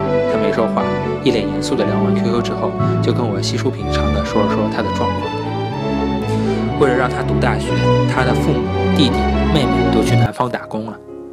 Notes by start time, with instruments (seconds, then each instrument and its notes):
Already playing: double bass section G1, bassoon E4
0.06 french horn section B3, cello section B4, clarinet B4, violin section E5 G5
0.10 viola section E4
0.20 viola section C#4, violin section C#5 A5
0.30 double bass section G1, french horn section A3, viola section E4, cello section A4, clarinet A4, violin section E5 G5
0.43 viola section C#4, violin section C#5 A5
0.53 french horn section G3, viola section E4, cello section G4, clarinet G4, violin section E5 G5
0.67 viola section C#4, violin section C#5 A5
0.78 double bass section F#1, french horn section B3, bassoon D4, viola section F#4, cello section B4, clarinet B4, violin section D5 F#5, oboe D5, flute section A5
0.90 viola section D4, violin section F#5 A5
1.02 french horn section A3, viola section F#4, clarinet A4, cello section A4, violin section D5 F#5
1.16 viola section D4, violin section F#5 A5
1.27 double bass section F#1, french horn section D3, bassoon B3, cello section D4, clarinet D4, viola section F#4, violin section D5 F#5
1.39 viola section D4, violin section F#5 A5
1.54 viola section F#4, violin section D5 F#5
1.66 viola section D4, violin section F#5 A5
1.76 double bass section A1, french horn section G3, bassoon A3, viola section F#4, cello section G4, clarinet G4, oboe D5, violin section D5 F#5, flute section A5
1.91 viola section D4, violin section F#5 A5
2.02 viola section F#4, violin section D5 F#5
2.16 viola section D4, violin section F#5 A5
2.29 double bass section A1, french horn section F#3, cello section F#4, clarinet F#4, viola section F#4, violin section D5 F#5
2.40 viola section D4, violin section F#5 A5
2.52 viola section F#4, violin section D5 F#5
2.65 viola section D4, violin section F#5 A5
2.78 double bass section A1, timpani A2, viola section E4, violin section E5 C#6, oboe E5, flute section C#6
2.91 viola section C#4, violin section C#5 A5
3.03 viola section E4, violin section E5 C#6
3.16 viola section C#4, violin section C#5 A5
3.29 double bass section A1, viola section E4, violin section E5 C#6
3.41 viola section C#4, violin section C#5 A5
3.54 viola section E4, violin section E5 C#6
3.67 viola section C#4, violin section C#5 A5
3.79 double bass section D2, cello section D3, violin section F#4 D6, viola section D5
4.06 violin section D4
4.28 double bass section A1, cello section A2, viola section B4, violin section B5
4.33 violin section E4
4.51 viola section A4, violin section A5
4.76 double bass section F#1, cello section F#2, violin section D4 B5, viola section B4
5.22 double bass section A1, cello section A2, viola section A4, violin section A5
5.27 violin section D4
5.48 viola section G4, violin section G5
5.73 double bass section C#2, cello section C#3, violin section C#4 E4 A5, viola section A4
5.98 violin section F#4
6.21 double bass section A1, cello section A2, violin section B3 E4 A5, viola section A4
6.46 viola section G4, violin section G5
6.58 viola section F#4, violin section F#5
6.70 double bass section D2, cello section D3, violin section A3 D4
6.94 violin section F#4
7.18 double bass section C#2, cello section C#3, violin section E4
7.66 double bass section B1, cello section B2, violin section D4 B5, viola section B4
8.14 double bass section D2, cello section D3, violin section B3 G5, viola section G4
8.39 viola section F#4, violin section F#5
8.63 double bass section F#2, cello section F#3, violin section B3 D4 G5, viola section G4
9.11 double bass section C#2, cello section C#3, violin section A3 F#4 F#5, viola section F#4
9.35 viola section E4, violin section E5
9.58 double bass section A#1, cello section A#2, violin section A#3 C#4 F#5, viola section F#4
9.82 violin section C#4
10.06 double bass section A#2, cello section A#3, violin section C#4 F#5, viola section F#4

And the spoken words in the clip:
他没说话，一脸严肃的聊完 QQ 之后，就跟我稀疏平常的说了说他的状况。为了让他读大学，他的父母、弟弟、妹妹都去南方打工了。